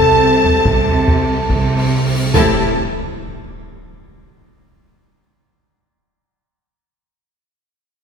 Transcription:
0, 0, Header, 1, 11, 480
1, 0, Start_track
1, 0, Key_signature, 0, "minor"
1, 0, Tempo, 849858
1, 1327, Time_signature, 4, 2, 24, 8
1, 1328, Tempo, 831025
1, 4613, End_track
2, 0, Start_track
2, 0, Title_t, "Violin section"
2, 0, Program_c, 0, 48
2, 0, Note_on_c, 0, 81, 91
2, 1063, Note_off_c, 0, 81, 0
2, 1337, Note_on_c, 0, 81, 89
2, 1602, Note_off_c, 0, 81, 0
2, 4613, End_track
3, 0, Start_track
3, 0, Title_t, "Violin section"
3, 0, Program_c, 1, 48
3, 0, Note_on_c, 1, 81, 98
3, 1090, Note_off_c, 1, 81, 0
3, 1331, Note_on_c, 1, 81, 93
3, 1599, Note_off_c, 1, 81, 0
3, 4613, End_track
4, 0, Start_track
4, 0, Title_t, "Trumpet section"
4, 0, Program_c, 2, 61
4, 0, Note_on_c, 2, 81, 88
4, 1063, Note_off_c, 2, 81, 0
4, 1328, Note_on_c, 2, 64, 90
4, 1551, Note_off_c, 2, 64, 0
4, 4613, End_track
5, 0, Start_track
5, 0, Title_t, "French horn section"
5, 0, Program_c, 3, 60
5, 0, Note_on_c, 3, 69, 98
5, 1089, Note_off_c, 3, 69, 0
5, 1315, Note_on_c, 3, 69, 98
5, 1544, Note_off_c, 3, 69, 0
5, 4613, End_track
6, 0, Start_track
6, 0, Title_t, "Viola section"
6, 0, Program_c, 4, 48
6, 0, Note_on_c, 4, 60, 80
6, 1061, Note_off_c, 4, 60, 0
6, 1327, Note_on_c, 4, 60, 81
6, 1328, Note_on_c, 4, 67, 87
6, 1597, Note_off_c, 4, 60, 0
6, 1597, Note_off_c, 4, 67, 0
6, 4613, End_track
7, 0, Start_track
7, 0, Title_t, "Cello section"
7, 0, Program_c, 5, 48
7, 0, Note_on_c, 5, 48, 64
7, 312, Note_off_c, 5, 48, 0
7, 368, Note_on_c, 5, 48, 72
7, 791, Note_off_c, 5, 48, 0
7, 846, Note_on_c, 5, 48, 69
7, 1270, Note_off_c, 5, 48, 0
7, 1326, Note_on_c, 5, 45, 89
7, 1596, Note_off_c, 5, 45, 0
7, 4613, End_track
8, 0, Start_track
8, 0, Title_t, "Double bass section"
8, 0, Program_c, 6, 48
8, 0, Note_on_c, 6, 36, 72
8, 308, Note_off_c, 6, 36, 0
8, 365, Note_on_c, 6, 36, 68
8, 790, Note_off_c, 6, 36, 0
8, 844, Note_on_c, 6, 36, 73
8, 1270, Note_off_c, 6, 36, 0
8, 1329, Note_on_c, 6, 33, 96
8, 1598, Note_off_c, 6, 33, 0
8, 4613, End_track
9, 0, Start_track
9, 0, Title_t, "Cymbal swell"
9, 0, Program_c, 7, 119
9, 0, Note_on_c, 7, 60, 57
9, 1326, Note_off_c, 7, 60, 0
9, 4613, End_track
10, 0, Start_track
10, 0, Title_t, "Impact"
10, 0, Program_c, 8, 103
10, 1328, Note_on_c, 8, 60, 81
10, 3254, Note_off_c, 8, 60, 0
10, 4613, End_track
11, 0, Start_track
11, 0, Title_t, "Taiko and cinematic ensemble drums"
11, 8, Note_on_c, 9, 43, 53
11, 65, Note_off_c, 9, 43, 0
11, 247, Note_on_c, 9, 43, 52
11, 304, Note_off_c, 9, 43, 0
11, 369, Note_on_c, 9, 41, 88
11, 426, Note_off_c, 9, 41, 0
11, 489, Note_on_c, 9, 43, 50
11, 545, Note_off_c, 9, 43, 0
11, 609, Note_on_c, 9, 43, 59
11, 666, Note_off_c, 9, 43, 0
11, 846, Note_on_c, 9, 41, 78
11, 902, Note_off_c, 9, 41, 0
11, 1326, Note_on_c, 9, 43, 91
11, 1383, Note_off_c, 9, 43, 0
11, 4613, End_track
0, 0, End_of_file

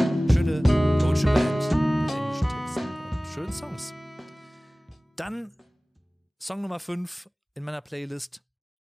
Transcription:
0, 0, Header, 1, 5, 480
1, 0, Start_track
1, 0, Key_signature, 4, "major"
1, 0, Tempo, 705882
1, 442, Time_signature, 4, 2, 24, 8
1, 5460, End_track
2, 0, Start_track
2, 0, Title_t, "Tenor saxophone"
2, 0, Program_c, 0, 66
2, 0, Note_on_c, 0, 57, 100
2, 203, Note_off_c, 0, 57, 0
2, 466, Note_on_c, 0, 56, 91
2, 825, Note_off_c, 0, 56, 0
2, 858, Note_on_c, 0, 56, 91
2, 1178, Note_on_c, 0, 63, 98
2, 1188, Note_off_c, 0, 56, 0
2, 1421, Note_on_c, 0, 61, 104
2, 1431, Note_off_c, 0, 63, 0
2, 1652, Note_off_c, 0, 61, 0
2, 1656, Note_on_c, 0, 59, 98
2, 1900, Note_on_c, 0, 63, 103
2, 1911, Note_off_c, 0, 59, 0
2, 2375, Note_on_c, 0, 64, 124
2, 2385, Note_off_c, 0, 63, 0
2, 3809, Note_off_c, 0, 64, 0
2, 5460, End_track
3, 0, Start_track
3, 0, Title_t, "Tine electric piano"
3, 0, Program_c, 1, 4
3, 0, Note_on_c, 1, 50, 63
3, 0, Note_on_c, 1, 54, 53
3, 0, Note_on_c, 1, 60, 57
3, 0, Note_on_c, 1, 64, 71
3, 419, Note_off_c, 1, 50, 0
3, 421, Note_off_c, 1, 54, 0
3, 426, Note_off_c, 1, 60, 0
3, 428, Note_off_c, 1, 64, 0
3, 435, Note_on_c, 1, 49, 61
3, 443, Note_on_c, 1, 66, 52
3, 449, Note_on_c, 1, 56, 54
3, 454, Note_on_c, 1, 63, 69
3, 2331, Note_off_c, 1, 49, 0
3, 2335, Note_off_c, 1, 66, 0
3, 2338, Note_off_c, 1, 56, 0
3, 2341, Note_off_c, 1, 63, 0
3, 2352, Note_on_c, 1, 49, 56
3, 2359, Note_on_c, 1, 66, 59
3, 2364, Note_on_c, 1, 56, 61
3, 2370, Note_on_c, 1, 59, 69
3, 4250, Note_off_c, 1, 49, 0
3, 4254, Note_off_c, 1, 66, 0
3, 4256, Note_off_c, 1, 56, 0
3, 4259, Note_off_c, 1, 59, 0
3, 5460, End_track
4, 0, Start_track
4, 0, Title_t, "Upright bass"
4, 0, Program_c, 2, 32
4, 202, Note_on_c, 2, 40, 84
4, 336, Note_off_c, 2, 40, 0
4, 444, Note_on_c, 2, 40, 107
4, 781, Note_off_c, 2, 40, 0
4, 841, Note_on_c, 2, 37, 89
4, 910, Note_off_c, 2, 37, 0
4, 1164, Note_on_c, 2, 39, 99
4, 1367, Note_off_c, 2, 39, 0
4, 1645, Note_on_c, 2, 40, 86
4, 1847, Note_off_c, 2, 40, 0
4, 2121, Note_on_c, 2, 41, 79
4, 2325, Note_off_c, 2, 41, 0
4, 2366, Note_on_c, 2, 40, 102
4, 2568, Note_off_c, 2, 40, 0
4, 3565, Note_on_c, 2, 35, 73
4, 3807, Note_off_c, 2, 35, 0
4, 3807, Note_on_c, 2, 40, 86
4, 4008, Note_off_c, 2, 40, 0
4, 4050, Note_on_c, 2, 41, 87
4, 4250, Note_off_c, 2, 41, 0
4, 5460, End_track
5, 0, Start_track
5, 0, Title_t, "Drums"
5, 200, Note_on_c, 9, 36, 96
5, 204, Note_on_c, 9, 82, 48
5, 268, Note_off_c, 9, 36, 0
5, 272, Note_off_c, 9, 82, 0
5, 443, Note_on_c, 9, 36, 107
5, 444, Note_on_c, 9, 42, 92
5, 511, Note_off_c, 9, 36, 0
5, 512, Note_off_c, 9, 42, 0
5, 678, Note_on_c, 9, 82, 54
5, 746, Note_off_c, 9, 82, 0
5, 923, Note_on_c, 9, 42, 61
5, 924, Note_on_c, 9, 38, 106
5, 991, Note_off_c, 9, 42, 0
5, 992, Note_off_c, 9, 38, 0
5, 1157, Note_on_c, 9, 82, 50
5, 1225, Note_off_c, 9, 82, 0
5, 1416, Note_on_c, 9, 42, 106
5, 1484, Note_off_c, 9, 42, 0
5, 1645, Note_on_c, 9, 36, 91
5, 1647, Note_on_c, 9, 82, 46
5, 1713, Note_off_c, 9, 36, 0
5, 1715, Note_off_c, 9, 82, 0
5, 1881, Note_on_c, 9, 38, 118
5, 1888, Note_on_c, 9, 42, 61
5, 1949, Note_off_c, 9, 38, 0
5, 1956, Note_off_c, 9, 42, 0
5, 2121, Note_on_c, 9, 36, 95
5, 2126, Note_on_c, 9, 82, 55
5, 2189, Note_off_c, 9, 36, 0
5, 2194, Note_off_c, 9, 82, 0
5, 2364, Note_on_c, 9, 36, 102
5, 2365, Note_on_c, 9, 42, 92
5, 2432, Note_off_c, 9, 36, 0
5, 2433, Note_off_c, 9, 42, 0
5, 2599, Note_on_c, 9, 82, 53
5, 2667, Note_off_c, 9, 82, 0
5, 2847, Note_on_c, 9, 42, 61
5, 2848, Note_on_c, 9, 38, 108
5, 2915, Note_off_c, 9, 42, 0
5, 2916, Note_off_c, 9, 38, 0
5, 3081, Note_on_c, 9, 82, 55
5, 3149, Note_off_c, 9, 82, 0
5, 3321, Note_on_c, 9, 36, 89
5, 3340, Note_on_c, 9, 42, 106
5, 3389, Note_off_c, 9, 36, 0
5, 3408, Note_off_c, 9, 42, 0
5, 3566, Note_on_c, 9, 36, 85
5, 3569, Note_on_c, 9, 82, 44
5, 3634, Note_off_c, 9, 36, 0
5, 3637, Note_off_c, 9, 82, 0
5, 3802, Note_on_c, 9, 38, 119
5, 3809, Note_on_c, 9, 42, 67
5, 3870, Note_off_c, 9, 38, 0
5, 3877, Note_off_c, 9, 42, 0
5, 4046, Note_on_c, 9, 82, 52
5, 4114, Note_off_c, 9, 82, 0
5, 5460, End_track
0, 0, End_of_file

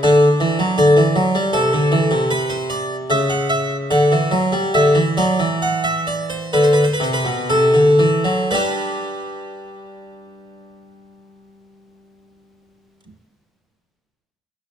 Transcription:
0, 0, Header, 1, 2, 480
1, 0, Start_track
1, 0, Key_signature, 1, "major"
1, 0, Tempo, 762389
1, 968, Time_signature, 4, 2, 24, 8
1, 1455, Tempo, 797872
1, 2415, Tempo, 853485
1, 3375, Tempo, 916031
1, 3855, Tempo, 955414
1, 4335, Tempo, 1013514
1, 4815, Tempo, 1043478
1, 7669, End_track
2, 0, Start_track
2, 0, Title_t, "Harpsichord"
2, 0, Program_c, 0, 6
2, 20, Note_on_c, 0, 62, 97
2, 21, Note_on_c, 0, 50, 85
2, 166, Note_off_c, 0, 50, 0
2, 254, Note_on_c, 0, 52, 82
2, 368, Note_off_c, 0, 52, 0
2, 373, Note_on_c, 0, 54, 80
2, 478, Note_off_c, 0, 62, 0
2, 487, Note_off_c, 0, 54, 0
2, 491, Note_on_c, 0, 50, 88
2, 492, Note_on_c, 0, 74, 105
2, 606, Note_off_c, 0, 50, 0
2, 609, Note_on_c, 0, 52, 77
2, 725, Note_off_c, 0, 52, 0
2, 728, Note_on_c, 0, 54, 83
2, 844, Note_off_c, 0, 54, 0
2, 850, Note_on_c, 0, 55, 88
2, 954, Note_off_c, 0, 74, 0
2, 965, Note_off_c, 0, 55, 0
2, 965, Note_on_c, 0, 69, 99
2, 966, Note_on_c, 0, 48, 85
2, 1084, Note_off_c, 0, 48, 0
2, 1091, Note_on_c, 0, 50, 82
2, 1207, Note_off_c, 0, 50, 0
2, 1208, Note_on_c, 0, 52, 87
2, 1328, Note_off_c, 0, 52, 0
2, 1328, Note_on_c, 0, 48, 82
2, 1440, Note_off_c, 0, 69, 0
2, 1452, Note_on_c, 0, 71, 98
2, 1567, Note_on_c, 0, 72, 96
2, 1569, Note_off_c, 0, 71, 0
2, 1686, Note_off_c, 0, 72, 0
2, 1688, Note_on_c, 0, 74, 105
2, 1837, Note_off_c, 0, 74, 0
2, 1911, Note_off_c, 0, 48, 0
2, 1929, Note_on_c, 0, 49, 86
2, 1931, Note_on_c, 0, 76, 95
2, 2047, Note_off_c, 0, 76, 0
2, 2048, Note_on_c, 0, 78, 99
2, 2166, Note_off_c, 0, 78, 0
2, 2167, Note_on_c, 0, 76, 95
2, 2320, Note_off_c, 0, 76, 0
2, 2400, Note_off_c, 0, 49, 0
2, 2415, Note_on_c, 0, 50, 92
2, 2416, Note_on_c, 0, 78, 101
2, 2528, Note_off_c, 0, 50, 0
2, 2534, Note_on_c, 0, 52, 82
2, 2644, Note_on_c, 0, 54, 87
2, 2647, Note_off_c, 0, 52, 0
2, 2761, Note_off_c, 0, 54, 0
2, 2762, Note_on_c, 0, 55, 82
2, 2873, Note_off_c, 0, 78, 0
2, 2881, Note_off_c, 0, 55, 0
2, 2885, Note_on_c, 0, 50, 89
2, 2886, Note_on_c, 0, 76, 94
2, 3001, Note_on_c, 0, 52, 88
2, 3003, Note_off_c, 0, 50, 0
2, 3036, Note_off_c, 0, 76, 0
2, 3122, Note_off_c, 0, 52, 0
2, 3128, Note_on_c, 0, 54, 88
2, 3128, Note_on_c, 0, 74, 84
2, 3248, Note_off_c, 0, 54, 0
2, 3251, Note_on_c, 0, 52, 82
2, 3281, Note_off_c, 0, 74, 0
2, 3379, Note_on_c, 0, 78, 89
2, 3492, Note_off_c, 0, 78, 0
2, 3493, Note_on_c, 0, 76, 86
2, 3609, Note_off_c, 0, 76, 0
2, 3615, Note_on_c, 0, 74, 88
2, 3731, Note_off_c, 0, 74, 0
2, 3733, Note_on_c, 0, 72, 81
2, 3838, Note_off_c, 0, 52, 0
2, 3852, Note_off_c, 0, 72, 0
2, 3856, Note_on_c, 0, 71, 72
2, 3858, Note_on_c, 0, 50, 87
2, 3906, Note_off_c, 0, 71, 0
2, 3908, Note_on_c, 0, 72, 74
2, 3956, Note_on_c, 0, 71, 73
2, 3957, Note_off_c, 0, 72, 0
2, 4005, Note_off_c, 0, 50, 0
2, 4007, Note_off_c, 0, 71, 0
2, 4011, Note_on_c, 0, 72, 71
2, 4059, Note_on_c, 0, 71, 71
2, 4060, Note_off_c, 0, 72, 0
2, 4092, Note_on_c, 0, 48, 84
2, 4108, Note_on_c, 0, 72, 72
2, 4109, Note_off_c, 0, 71, 0
2, 4159, Note_off_c, 0, 72, 0
2, 4159, Note_on_c, 0, 71, 88
2, 4210, Note_off_c, 0, 48, 0
2, 4217, Note_on_c, 0, 47, 77
2, 4331, Note_off_c, 0, 71, 0
2, 4334, Note_off_c, 0, 47, 0
2, 4340, Note_on_c, 0, 69, 85
2, 4341, Note_on_c, 0, 48, 87
2, 4452, Note_off_c, 0, 48, 0
2, 4455, Note_on_c, 0, 50, 82
2, 4570, Note_off_c, 0, 50, 0
2, 4574, Note_on_c, 0, 52, 81
2, 4691, Note_off_c, 0, 52, 0
2, 4695, Note_on_c, 0, 54, 83
2, 4804, Note_off_c, 0, 69, 0
2, 4814, Note_off_c, 0, 54, 0
2, 4819, Note_on_c, 0, 71, 74
2, 4820, Note_on_c, 0, 55, 72
2, 4834, Note_on_c, 0, 67, 65
2, 4835, Note_on_c, 0, 62, 66
2, 6886, Note_off_c, 0, 71, 0
2, 6887, Note_off_c, 0, 55, 0
2, 6901, Note_off_c, 0, 67, 0
2, 6902, Note_off_c, 0, 62, 0
2, 7669, End_track
0, 0, End_of_file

